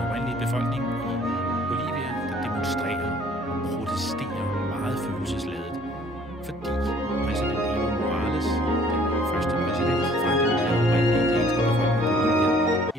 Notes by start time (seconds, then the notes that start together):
Already playing: A#1 A#2 A#3 C#4 F5
0.11 A#3 C#4 F4
0.33 A#1 A#2 A#3 C#4 F4
0.55 A#3 C#4 F4 D#5
0.76 A#1 A#2 A#3 C#4 F4 C#5
0.99 A#3 C#4 F4 C#5
1.22 F#1 F#2 A#3 D#4 F#4 D#5
1.44 A#3 D#4 F#4
1.65 F#1 F#2 A#3 D#4 F#4
1.88 A#3 D#4 F#4 A#5
2.09 F#1 F#2 C4 D#4 G#4 G#5
2.32 C4 D#4 G#4 F#5
2.45 D#5
2.53 F1 F2 G#3 C#4 G#4 F5
2.76 G#3 C#4 G#4
2.98 F1 F2 G#3 C#4 G#4
3.20 G#3 C#4 G#4 D#5
3.42 F1 F2 G#3 C#4 G#4 C#5
3.64 G#3 C#4 G#4
3.86 F#1 F#2 A#3 D#4 F#4 D#5
4.09 C#5
4.30 G1 G2 A#3 C#4 D#4 C5
4.53 G3 A#4
4.77 G#1 G#2 F#3 C4 D#4 G#4
5.00 A#4
5.13 C5
5.22 C#2 C#3 F3 C#4 F4 C#5
5.70 C3
5.82 C#3
5.93 D#3
6.15 F3
6.28 F#3
6.40 F3
6.62 C#2 F3 G#3 C#4 F4 G#4
6.85 G#3 A#3 F4 G#4 A#4 A#5
6.96 C4 C5 C6
7.07 C#2 F3 G#3 C#4 F4 G#4 C#5 C#6
7.30 G#3 D#4 F4 G#4 D#5 D#6
7.41 F4 F5 F6
7.51 C#2 G#3 D#4 F4 G#4 D#5 D#6
7.75 G#3 C#4 F4 G#4 C#5 C#6
7.87 A#3 A#4 A#5
7.98 D#2 F#3 G#3 C4 D#4 F#4 G#4 C5 C6
8.21 G#3 D#4 F#4 G#4
8.43 D#2 G#3 D#4 F#4 G#4
8.66 G#3 A#3 D#4 F#4 G#4 A#4 A#5
8.87 D#2 F#3 G#3 D#4 F#4 G#4 G#5
9.10 G#3 C4 D#4 F#4 G#4 C5 C6
9.32 F1 F2 F3 C#4 F4 G#4
9.55 F3 C#4 F4 G#4 C#5 C#6
9.66 D#4 D#5 D#6
9.78 F1 F2 F3 C#4 F4 G#4 F5 F6
10.01 F3 C#4 F4 G#4 G#5 G#6
10.12 A#4 A#5 A#6
10.23 F1 F2 F3 C#4 F4 G#4 G#5 G#6
10.45 F3 C#4 F4 F#4 G#4 F#5 F#6
10.56 D#4 D#5 D#6
10.67 A#1 A#2 F3 C#4 F4 A#4 F5 F6
10.90 F3 C#4 F4 A#4
11.12 A#1 A#2 F3 C#4 F4 A#4
11.34 F3 C#4 D#4 F4 A#4 D#5 D#6
11.57 A#1 A#2 F3 C#4 F4 A#4 C#5 C#6
11.78 F3 C#4 F4 A#4 C#5 C#6
12.00 F#1 F#2 F#3 A#3 D#4 F#4 A#4 D#5 D#6
12.23 A#3 D#4 F#4 A#4
12.45 F#1 F#2 A#3 D#4 F#4 A#4
12.66 A#3 D#4 F#4 A#4 A#5 A#6